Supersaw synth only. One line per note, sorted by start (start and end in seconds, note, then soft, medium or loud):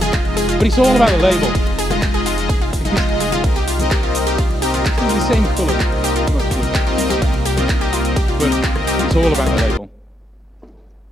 0.02 0.46 G#3 medium
0.02 0.46 F4 medium
0.02 0.46 D#5 medium
0.49 0.60 G#3 medium
0.49 0.60 F4 medium
0.49 0.60 D#5 medium
0.84 1.17 G#3 loud
0.84 1.17 F4 medium
0.84 1.17 D#5 loud
1.20 1.52 G#3 medium
1.20 1.52 F4 medium
1.20 1.52 D#5 loud
1.55 1.66 G#3 medium
1.55 1.66 F4 medium
1.55 1.66 D#5 loud
1.91 2.35 G#3 medium
1.91 2.35 F4 medium
1.91 2.35 D#5 medium
2.38 2.49 G#3 medium
2.38 2.49 F4 medium
2.38 2.49 D#5 medium
2.85 2.94 G#3 medium
2.85 2.94 F4 medium
2.85 2.94 D#5 medium
2.97 3.41 G#3 loud
2.97 3.41 F4 medium
2.97 3.41 D#5 loud
3.44 3.55 C4 medium
3.44 3.55 A#4 medium
3.44 3.55 D#5 loud
3.80 4.24 C4 medium
3.80 4.24 A#4 medium
3.80 4.24 D#5 medium
4.27 4.38 C4 medium
4.27 4.38 A#4 medium
4.27 4.38 D#5 medium
4.62 4.95 C4 medium
4.62 4.95 A#4 medium
4.62 4.95 D#5 loud
4.98 5.30 C4 medium
4.98 5.30 A#4 medium
4.98 5.30 D#5 loud
5.33 5.44 C4 medium
5.33 5.44 A#4 medium
5.33 5.44 D#5 loud
5.69 6.13 C4 medium
5.69 6.13 A#4 medium
5.69 6.13 D#5 medium
6.16 6.27 C4 medium
6.16 6.27 A#4 medium
6.16 6.27 D#5 medium
6.51 6.84 C4 loud
6.51 6.84 A#4 medium
6.51 6.84 D#5 loud
6.87 7.19 C4 medium
6.87 7.19 A#4 medium
6.87 7.19 D#5 loud
7.22 7.33 C4 medium
7.22 7.33 A#4 medium
7.22 7.33 D#5 loud
7.58 8.02 C4 medium
7.58 8.02 A#4 medium
7.58 8.02 D#5 medium
8.05 8.16 C4 medium
8.05 8.16 A#4 medium
8.05 8.16 D#5 medium
8.40 8.73 C4 loud
8.40 8.73 A#4 medium
8.40 8.73 D#5 loud
8.76 9.08 C4 medium
8.76 9.08 A#4 medium
8.76 9.08 D#5 loud
9.11 9.22 C4 medium
9.11 9.22 A#4 medium
9.11 9.22 D#5 loud
9.47 9.77 C4 medium
9.47 9.77 A#4 medium
9.47 9.77 D#5 medium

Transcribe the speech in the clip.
But it's all about the label. Because if they're the same color, they pretty much look the same. But it's all about the label.